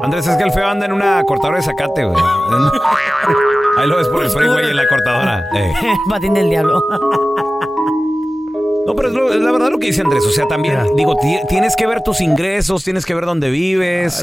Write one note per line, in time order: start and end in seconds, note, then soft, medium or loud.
0.00 1.05 G#4 medium
0.00 0.24 B4 medium
0.00 0.25 D#5 medium
0.00 0.28 G#5 medium
0.00 1.05 B5 loud
0.00 1.05 C#6 loud
0.28 0.99 B4 medium
0.28 0.99 D#5 medium
0.28 0.66 F#5 medium
1.03 1.75 G4 medium
1.03 1.40 G5 medium
1.40 2.15 A#5 loud
1.78 2.48 C#5 medium
1.78 2.49 D#5 medium
2.15 2.52 C#6 loud
2.52 3.23 C#5 medium
2.52 3.23 D#5 medium
2.52 3.27 D#6 loud
3.27 4.00 G#4 medium
3.27 3.64 B5 loud
3.64 4.39 D#6 loud
4.01 4.73 B4 medium
4.01 4.73 D#5 medium
4.39 4.77 F#6 loud
4.77 5.48 B4 medium
4.77 5.48 D#5 medium
4.77 5.14 G#6 loud
5.14 5.52 G#5 loud
5.51 6.24 E4 medium
5.51 5.89 A#5 loud
5.88 6.64 B5 loud
6.27 6.98 G#4 medium
6.27 6.98 E5 medium
6.64 7.02 D#6 loud
7.01 7.75 C#4 medium
7.01 7.74 G#4 medium
7.01 7.74 E5 medium
7.01 7.40 C#6 medium
7.39 7.78 G#5 medium
7.77 8.51 D#4 medium
7.77 9.30 B5 medium
8.54 9.26 G#4 medium
8.54 9.26 D#5 medium
9.30 10.03 D#4 medium
9.30 10.01 G4 soft
9.30 10.02 D#5 medium
10.05 10.79 G#4 medium
10.05 10.43 B5 loud
10.42 11.03 D#5 medium
10.42 10.99 A#5 loud
10.80 11.41 G#4 medium
10.99 11.18 F#5 medium
11.18 11.78 D#5 medium
11.18 11.56 G#5 loud
11.56 11.93 E5 medium
11.56 12.30 F#5 loud
11.93 12.31 D#5 medium
12.30 12.36 C#4 medium
12.30 12.36 E5 loud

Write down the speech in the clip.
Andrés, es que el feo anda en una cortadora de zacate, güey. Ahí lo ves por el freeway en la cortadora. Eh. Patín del diablo. No, pero es, lo- es la verdad lo que dice Andrés. O sea, también, digo, ti- tienes que ver tus ingresos, tienes que ver dónde vives,